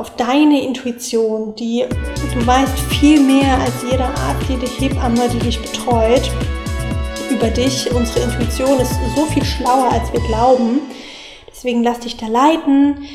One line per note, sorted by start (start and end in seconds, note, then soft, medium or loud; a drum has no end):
1.91 1.99 B1 loud
1.91 9.87 A3 medium
1.91 2.26 D4 medium
1.91 5.63 D4 medium
1.91 2.26 F#4 medium
1.91 2.26 A4 medium
1.91 2.14 B4 loud
1.91 2.26 C#5 loud
1.91 7.62 C#6 medium
1.91 kick loud
1.91 shaker medium
2.05 shaker soft
2.16 2.47 B1 loud
2.16 2.40 C#5 loud
2.16 open hi-hat loud
2.28 2.63 D4 medium
2.28 2.63 F#4 medium
2.28 2.63 A4 medium
2.28 2.64 D5 medium
2.28 shaker medium
2.41 2.65 D5 loud
2.41 kick loud
2.41 snare loud
2.41 shaker medium
2.54 shaker soft
2.66 3.01 D4 medium
2.66 3.01 F#4 medium
2.66 3.01 A4 medium
2.66 2.90 D5 loud
2.66 3.01 D5 loud
2.66 kick medium
2.66 open hi-hat loud
2.79 2.87 B1 loud
2.79 shaker medium
2.91 2.99 B2 loud
2.91 3.16 F#5 loud
2.91 kick loud
2.91 shaker medium
3.04 3.26 D4 medium
3.04 3.26 F#4 medium
3.04 3.26 A4 medium
3.04 3.26 C#5 medium
3.04 shaker soft
3.16 3.41 D5 loud
3.16 open hi-hat loud
3.29 3.51 D4 medium
3.29 3.51 F#4 medium
3.29 3.51 A4 medium
3.29 3.51 C#5 medium
3.29 shaker medium
3.41 3.65 D5 loud
3.41 kick loud
3.41 snare loud
3.41 shaker medium
3.54 3.62 F#2 medium
3.54 3.66 D4 medium
3.54 3.66 F#4 medium
3.54 3.66 A4 medium
3.54 3.66 C#5 medium
3.54 shaker soft
3.66 3.74 B2 medium
3.66 4.66 A4 medium
3.66 open hi-hat loud
3.79 shaker medium
3.91 3.99 B1 loud
3.91 4.26 D4 loud
3.91 4.26 F#4 medium
3.91 4.26 A4 medium
3.91 4.26 C#5 loud
3.91 kick loud
3.91 shaker medium
4.04 shaker soft
4.16 4.47 B1 loud
4.16 open hi-hat loud
4.29 4.63 D4 medium
4.29 4.63 F#4 medium
4.29 4.64 A4 medium
4.29 4.64 D5 medium
4.29 shaker medium
4.41 kick loud
4.41 snare loud
4.41 shaker medium
4.54 shaker soft
4.66 5.01 D4 loud
4.66 5.01 F#4 medium
4.66 5.01 A4 medium
4.66 5.01 D5 loud
4.66 muted picked electric bass stroke soft
4.66 open hi-hat loud
4.79 4.87 B1 medium
4.79 shaker medium
4.91 kick loud
4.91 shaker medium
5.03 5.12 B2 medium
5.03 5.25 D4 medium
5.03 5.26 F#4 medium
5.03 5.26 A4 medium
5.03 5.26 C#5 medium
5.03 shaker soft
5.16 open hi-hat loud
5.28 5.37 A1 medium
5.28 5.50 D4 medium
5.28 5.51 F#4 medium
5.28 5.51 A4 medium
5.28 5.51 C#5 medium
5.28 shaker medium
5.41 5.49 A1 medium
5.41 kick loud
5.41 snare loud
5.41 shaker medium
5.53 5.64 D4 medium
5.53 5.64 F#4 medium
5.53 5.65 A4 medium
5.53 5.65 C#5 medium
5.53 shaker soft
5.66 9.87 F#4 medium
5.66 open hi-hat loud
5.79 shaker medium
5.90 5.99 B1 loud
5.90 6.25 E4 medium
5.90 6.25 F#4 medium
5.90 6.15 A4 medium
5.90 6.25 B4 medium
5.90 6.26 C#5 loud
5.90 kick loud
5.90 shaker medium
6.04 shaker soft
6.16 6.47 B1 loud
6.16 6.40 B4 medium
6.16 open hi-hat loud
6.28 6.63 E4 medium
6.28 6.63 F#4 medium
6.28 6.63 B4 medium
6.28 6.63 E5 medium
6.28 shaker medium
6.41 6.65 C#5 loud
6.41 kick loud
6.41 snare loud
6.41 shaker medium
6.55 shaker soft
6.65 7.00 E4 loud
6.65 7.01 F#4 medium
6.65 7.01 B4 medium
6.65 7.87 C#5 loud
6.65 7.01 E5 loud
6.65 kick medium
6.65 open hi-hat loud
6.79 6.87 B1 medium
6.79 shaker medium
6.91 6.99 B2 loud
6.91 kick loud
6.91 shaker medium
7.03 7.25 E4 medium
7.03 7.25 F#4 medium
7.03 7.26 B4 medium
7.03 7.26 C#5 loud
7.03 shaker soft
7.16 open hi-hat loud
7.28 7.50 E4 medium
7.28 7.51 F#4 medium
7.28 7.51 B4 medium
7.28 7.51 C#5 medium
7.28 shaker medium
7.41 kick loud
7.41 snare loud
7.41 shaker medium
7.53 7.62 F#2 medium
7.53 7.65 E4 medium
7.53 7.65 F#4 medium
7.53 7.65 B4 medium
7.53 7.65 C#5 loud
7.53 shaker soft
7.66 7.74 B2 loud
7.66 9.89 E5 medium
7.66 open hi-hat loud
7.80 shaker medium
7.91 7.99 B1 loud
7.91 8.25 E4 loud
7.91 8.26 G#4 medium
7.91 8.26 A4 medium
7.91 8.26 C#5 loud
7.91 8.15 E5 loud
7.91 kick loud
7.91 shaker medium
8.04 shaker soft
8.16 8.47 B1 loud
8.16 8.40 F#5 loud
8.16 open hi-hat loud
8.28 8.63 E4 medium
8.28 8.63 G#4 medium
8.28 8.63 A4 medium
8.28 8.63 E5 medium
8.28 shaker medium
8.41 8.66 E5 loud
8.41 kick loud
8.41 snare loud
8.41 shaker medium
8.54 shaker soft
8.66 9.01 E4 medium
8.66 9.01 F#4 medium
8.66 9.01 A4 medium
8.66 9.01 E5 loud
8.66 9.66 A5 loud
8.66 muted picked electric bass stroke soft
8.66 open hi-hat loud
8.78 8.87 B1 loud
8.78 shaker medium
8.91 kick loud
8.91 shaker medium
9.03 9.12 B2 medium
9.03 9.13 E4 medium
9.03 9.13 G#4 medium
9.03 9.14 A4 medium
9.03 9.14 C#5 loud
9.03 shaker soft
9.16 9.23 E4 loud
9.16 9.24 G#4 medium
9.16 9.24 A4 medium
9.16 9.24 C#5 loud
9.16 open hi-hat loud
9.29 9.37 A1 medium
9.29 shaker medium
9.41 kick loud
9.41 snare loud
9.41 shaker medium
9.53 9.88 E4 loud
9.53 9.88 G#4 medium
9.53 9.88 A4 medium
9.53 9.89 C#5 loud
9.53 shaker soft
9.66 open hi-hat loud
9.79 shaker medium
9.90 10.05 B1 loud
9.90 10.14 A3 medium
9.90 10.04 D4 medium
9.90 10.14 D4 medium
9.90 10.05 F#4 medium
9.90 10.05 A4 medium
9.90 10.14 C#5 medium
9.90 10.06 C#5 loud
9.90 10.05 B5 medium
9.90 kick loud
9.90 snare medium
10.14 10.39 B1 loud
10.14 10.34 D4 medium
10.14 10.34 F#4 medium
10.14 10.35 A4 medium
10.14 10.35 C#5 loud
10.14 10.40 B5 medium
10.14 kick loud
10.14 crash medium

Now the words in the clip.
auf deine Intuition, die du weißt viel mehr als jeder Arzt, jede Hebamme, die dich betreut über dich. Unsere Intuition ist so viel schlauer, als wir glauben. Deswegen lass dich da leiten,